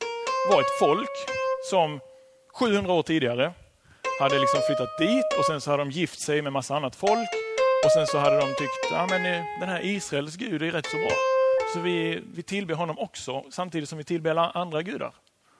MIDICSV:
0, 0, Header, 1, 2, 480
1, 0, Start_track
1, 0, Tempo, 503778
1, 11, Time_signature, 4, 2, 24, 8
1, 11909, End_track
2, 0, Start_track
2, 0, Title_t, "Cuban tres"
2, 0, Program_c, 0, 25
2, 12, Note_on_c, 0, 70, 72
2, 245, Note_off_c, 0, 70, 0
2, 255, Note_on_c, 0, 72, 91
2, 485, Note_off_c, 0, 72, 0
2, 489, Note_on_c, 0, 73, 88
2, 1174, Note_off_c, 0, 73, 0
2, 1216, Note_on_c, 0, 72, 81
2, 1448, Note_off_c, 0, 72, 0
2, 3855, Note_on_c, 0, 72, 67
2, 4089, Note_off_c, 0, 72, 0
2, 4093, Note_on_c, 0, 73, 83
2, 4329, Note_off_c, 0, 73, 0
2, 4336, Note_on_c, 0, 75, 97
2, 5020, Note_off_c, 0, 75, 0
2, 5058, Note_on_c, 0, 73, 83
2, 5202, Note_off_c, 0, 73, 0
2, 6734, Note_on_c, 0, 77, 91
2, 6970, Note_off_c, 0, 77, 0
2, 6978, Note_on_c, 0, 69, 62
2, 7212, Note_off_c, 0, 69, 0
2, 7219, Note_on_c, 0, 72, 87
2, 7452, Note_off_c, 0, 72, 0
2, 7459, Note_on_c, 0, 75, 121
2, 7692, Note_off_c, 0, 75, 0
2, 7699, Note_on_c, 0, 73, 79
2, 7853, Note_off_c, 0, 73, 0
2, 7856, Note_on_c, 0, 75, 82
2, 8009, Note_off_c, 0, 75, 0
2, 8013, Note_on_c, 0, 73, 90
2, 8170, Note_off_c, 0, 73, 0
2, 8174, Note_on_c, 0, 72, 80
2, 8409, Note_off_c, 0, 72, 0
2, 8413, Note_on_c, 0, 70, 91
2, 8648, Note_off_c, 0, 70, 0
2, 8657, Note_on_c, 0, 68, 91
2, 9578, Note_off_c, 0, 68, 0
2, 10330, Note_on_c, 0, 69, 86
2, 10565, Note_off_c, 0, 69, 0
2, 10571, Note_on_c, 0, 72, 98
2, 11018, Note_off_c, 0, 72, 0
2, 11051, Note_on_c, 0, 69, 61
2, 11497, Note_off_c, 0, 69, 0
2, 11909, End_track
0, 0, End_of_file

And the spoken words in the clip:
var ett folk som 700 år tidigare hade liksom flyttat dit och sen så hade de gift sig med massa annat folk. Och sen så hade de tyckt att ja, eh, den här Israels Gud är rätt så bra. Så vi, vi tillber honom också samtidigt som vi tillber andra gudar.